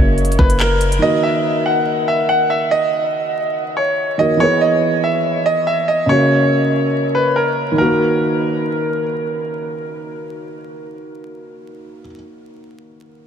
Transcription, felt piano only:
0.00 0.97 C#3 medium
0.00 0.98 A#3 medium
0.00 0.99 F#4 medium
0.00 1.01 A#4 medium
0.99 4.13 D#3 medium
0.99 4.14 A#3 medium
1.03 4.16 F#4 medium
1.03 4.17 A#4 medium
4.18 4.39 D#3 soft
4.18 4.40 A#3 soft
4.18 4.41 F#4 soft
4.18 4.41 A#4 medium
4.37 6.04 E3 medium
4.37 6.05 B3 medium
4.41 6.06 G#4 medium
4.41 6.08 B4 medium
6.06 7.73 C#3 medium
6.06 7.74 A#3 medium
6.10 7.75 F#4 medium
6.10 7.77 A#4 medium
7.71 12.01 D#3 medium
7.76 12.06 A#3 medium
7.81 12.10 F#4 medium
7.85 12.15 A#4 medium

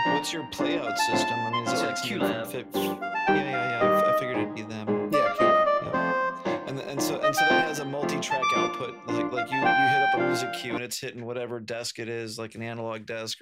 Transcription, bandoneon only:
0.00 0.18 A#5 medium
0.86 0.98 F5 medium
0.99 1.49 A5 medium
1.53 1.59 C6 medium
1.67 2.04 F5 medium
3.02 3.14 F5 medium
3.15 3.28 A5 medium
3.27 3.39 G5 medium
3.53 3.81 F5 medium
3.80 4.17 D#5 medium
5.13 5.27 D5 medium
5.25 5.31 F5 medium
5.38 5.63 D#5 medium
5.66 5.77 D5 medium
5.93 6.29 C5 medium
7.23 7.29 D#5 medium
7.37 7.61 G5 medium
8.31 8.36 A5 medium
8.42 8.67 D6 medium
9.37 9.43 F5 medium
9.52 9.63 A5 medium
9.65 10.14 G5 loud
10.20 10.56 F5 medium

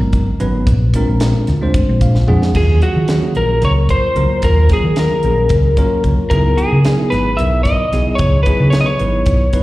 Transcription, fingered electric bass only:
0.00 0.36 G#1 medium
0.41 0.65 G#1 medium
0.67 0.91 A#1 medium
1.08 1.32 A#1 medium
1.48 1.60 D2 medium
1.74 muted fingered electric bass stroke soft
1.89 2.25 A#1 medium
2.29 2.53 F2 medium
2.55 2.79 D#2 medium
2.96 3.20 D#3 medium
3.36 3.60 A#1 medium
3.62 3.87 C#2 medium
4.16 4.28 C#2 medium
4.31 muted fingered electric bass stroke soft
4.42 4.67 D#2 medium
4.84 5.08 D#3 medium
5.24 5.48 A#1 medium
5.50 5.74 C#2 medium
6.04 6.16 C#2 medium
6.18 muted fingered electric bass stroke soft
6.31 6.55 C#2 medium
6.72 6.96 C#3 medium
7.12 7.36 G#1 medium
7.40 7.64 B1 medium
7.93 8.05 B1 medium
8.07 muted fingered electric bass stroke soft
8.19 8.43 C#2 medium
8.60 8.84 C#3 medium
9.01 9.24 G#1 medium
9.26 9.50 B1 medium

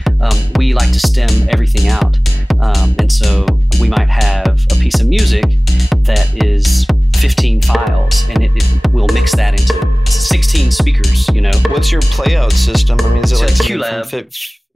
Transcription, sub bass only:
0.31 0.48 F#1 loud
0.80 0.97 B1 medium
1.28 1.46 B1 medium
1.77 1.95 B1 medium
2.26 2.43 F#1 loud
2.75 2.92 B1 medium
3.23 3.41 B1 loud
3.72 3.90 B1 medium
4.21 4.38 F#1 loud
4.70 4.87 B1 loud
5.19 5.36 B1 medium
5.67 5.85 B1 medium
6.16 6.34 F#1 loud
6.65 6.82 B1 loud
7.14 7.31 B1 loud
7.62 7.80 B1 medium
8.11 8.29 F#1 loud
8.60 8.78 B1 medium
9.09 9.26 B1 loud
9.58 9.75 B1 loud
10.06 10.24 F#1 loud
10.55 10.73 B1 loud
11.04 11.21 B1 loud
11.53 11.70 B1 medium
12.02 12.19 F#1 loud
12.50 12.68 B1 medium
12.99 13.17 B1 medium
13.48 13.65 B1 loud

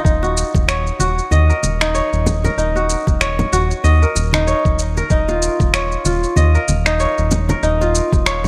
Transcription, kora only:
0.00 0.29 F4 medium
0.00 0.24 A#4 medium
0.04 1.67 D#4 medium
0.23 0.99 F#4 medium
0.68 1.83 C#5 medium
1.00 2.46 F#4 medium
1.31 2.38 D#5 medium
1.49 2.44 A#4 medium
1.81 2.57 D#4 medium
1.95 3.09 C#5 medium
2.44 3.72 A#4 medium
2.58 4.20 D#4 medium
2.76 3.52 F#4 medium
3.21 4.36 C#5 medium
3.53 4.99 F#4 medium
3.84 4.91 D#5 medium
4.03 4.97 A#4 medium
4.34 5.11 D#4 medium
4.47 5.62 C#5 medium
4.97 6.25 A#4 medium
5.11 6.73 D#4 medium
5.29 6.05 F4 medium
5.74 6.89 C#5 medium
6.05 7.57 F4 medium
6.36 7.44 D#5 medium
6.55 7.49 A#4 medium
6.86 7.63 D#4 medium
7.00 8.15 C#5 medium
7.50 8.47 A#4 medium
7.63 8.47 D#4 medium
7.81 8.47 F4 medium
8.26 8.47 C#5 medium

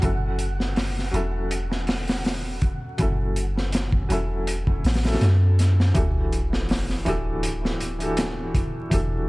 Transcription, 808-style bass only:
0.03 1.10 F#1 medium
1.13 2.78 E1 medium
2.99 4.07 F#1 medium
4.10 4.84 E1 medium
4.84 5.17 A1 loud
5.21 5.92 F#2 medium
5.95 7.03 E1 medium
7.06 8.70 D1 medium
8.91 9.29 E1 loud

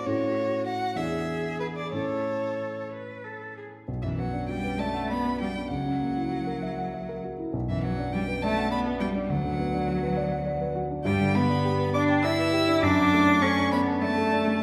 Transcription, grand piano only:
0.00 0.06 A2 soft
0.00 0.11 C4 soft
0.00 0.11 D#4 soft
0.00 0.11 F#4 soft
0.06 0.94 A2 medium
0.06 0.95 C#4 soft
0.06 0.95 E4 soft
0.06 0.95 A4 soft
0.96 1.90 E2 medium
0.96 1.90 D4 soft
0.96 1.91 E4 soft
0.96 1.91 G#4 soft
1.92 3.83 A2 soft
1.92 3.83 C#4 soft
1.92 3.83 E4 soft
1.92 3.83 A4 soft
3.88 5.67 B1 medium
4.03 4.28 F#2 soft
4.18 4.43 B3 soft
4.33 4.58 D4 soft
4.49 4.74 F#4 soft
4.64 4.89 B4 soft
4.79 5.04 D5 medium
4.94 5.19 F#5 soft
5.10 5.34 D5 soft
5.25 5.50 B4 soft
5.40 5.65 F#4 soft
5.55 5.71 D4 soft
5.70 7.49 C#2 medium
5.85 6.10 C#3 soft
6.01 6.26 A#3 soft
6.16 6.41 E4 soft
6.32 6.57 F#4 soft
6.47 6.72 A#4 soft
6.63 6.87 E5 medium
6.78 7.03 F#5 medium
6.94 7.18 E5 soft
7.09 7.33 A#4 soft
7.24 7.48 F#4 soft
7.39 7.54 E4 soft
7.53 9.25 B1 medium
7.68 7.92 F#2 soft
7.83 8.07 B3 soft
7.98 8.22 D4 medium
8.13 8.36 F#4 medium
8.28 8.51 B4 medium
8.42 8.66 D5 medium
8.57 8.80 F#5 medium
8.72 8.95 D5 medium
8.86 9.09 B4 medium
9.01 9.24 F#4 medium
9.15 9.30 D4 medium
9.30 11.01 D2 medium
9.44 9.67 D3 medium
9.59 9.82 B3 medium
9.74 9.97 D4 medium
9.88 10.11 F#4 medium
10.03 10.26 B4 medium
10.17 10.40 D5 medium
10.32 10.55 F#5 medium
10.46 10.70 D5 medium
10.61 10.85 B4 medium
10.75 10.99 F#4 medium
10.90 11.05 D4 medium
11.05 12.79 G2 medium
11.20 11.44 D3 medium
11.34 11.58 B3 medium
11.49 11.73 D4 medium
11.65 11.89 G4 medium
11.79 12.03 B4 medium
11.94 12.18 D5 medium
12.09 12.33 G5 medium
12.24 12.47 D5 medium
12.39 12.62 B4 medium
12.53 12.77 G4 medium
12.68 12.83 D4 medium
12.82 14.57 F#2 medium
12.97 13.21 F#3 medium
13.13 13.37 A3 medium
13.28 13.51 D4 medium
13.43 13.66 A4 medium
13.58 13.81 D4 medium
13.73 13.96 D5 medium
13.87 14.11 A5 medium
14.03 14.26 D5 medium
14.18 14.41 A4 medium
14.33 14.56 D4 medium
14.47 14.62 A3 medium

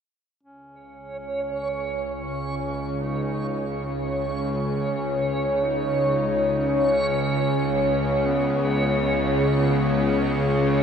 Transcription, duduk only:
0.43 3.03 C#4 medium
3.02 4.07 D#4 loud
4.27 4.34 D#4 medium
4.32 5.65 C#4 medium
5.63 6.95 D#4 loud
6.93 8.26 C#4 medium
8.25 9.29 B3 medium
9.54 10.49 B3 medium

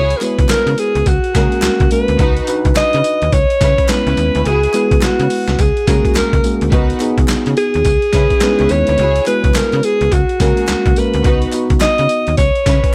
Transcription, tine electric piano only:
0.21 1.06 G#3 medium
0.21 1.06 B3 medium
0.21 1.06 E4 medium
0.21 1.06 F#4 medium
0.21 1.07 B4 medium
1.35 1.87 G#3 medium
1.35 1.87 A#3 medium
1.35 1.87 C#4 medium
1.35 1.87 F#4 medium
1.35 1.87 A#4 loud
1.91 2.17 G#3 medium
1.91 2.17 A#3 medium
1.91 2.17 C#4 medium
1.91 2.18 F#4 medium
1.91 2.18 A#4 medium
2.20 2.46 D#4 medium
2.20 2.46 F#4 medium
2.20 2.46 B4 medium
2.48 2.56 D4 medium
2.48 3.33 F#4 medium
2.48 3.33 B4 loud
2.55 3.36 D#4 medium
3.89 4.46 G#3 medium
3.89 4.46 B3 medium
3.89 4.46 C#4 medium
3.89 4.46 E4 medium
3.89 4.46 B4 loud
4.74 5.59 G#3 medium
4.74 5.59 B3 medium
4.74 5.59 E4 medium
4.74 5.59 F#4 medium
4.74 5.59 B4 medium
5.87 6.39 G#3 medium
5.87 6.40 A#3 medium
5.87 6.40 C#4 medium
5.87 6.40 F#4 medium
5.87 6.40 A#4 medium
6.44 6.70 G#3 medium
6.44 6.70 A#3 medium
6.44 6.70 C#4 medium
6.44 6.70 F#4 medium
6.44 6.70 G#4 medium
6.72 6.98 B3 medium
6.72 6.98 D#4 medium
6.72 6.98 F#4 loud
7.00 7.85 B3 loud
7.00 7.86 D#4 medium
7.00 7.86 G#4 loud
8.42 8.99 G#3 loud
8.42 8.99 B3 medium
8.42 8.99 C#4 loud
8.42 8.50 D#4 medium
8.42 8.99 B4 loud
8.50 9.02 E4 medium
9.27 10.12 G#3 medium
9.27 10.12 B3 medium
9.27 10.12 E4 medium
9.27 10.12 F#4 medium
9.27 10.12 B4 medium
10.40 10.92 G#3 medium
10.40 10.93 A#3 medium
10.40 10.93 C#4 medium
10.40 10.93 F#4 medium
10.40 10.93 A#4 loud
10.97 11.23 G#3 medium
10.97 11.23 A#3 medium
10.97 11.23 C#4 medium
10.97 11.23 F#4 medium
10.97 11.23 A#4 medium
11.25 11.51 B3 medium
11.25 11.51 D#4 medium
11.25 11.52 F#4 medium
11.53 12.38 B3 medium
11.53 12.38 D#4 medium
11.53 12.39 F#4 loud

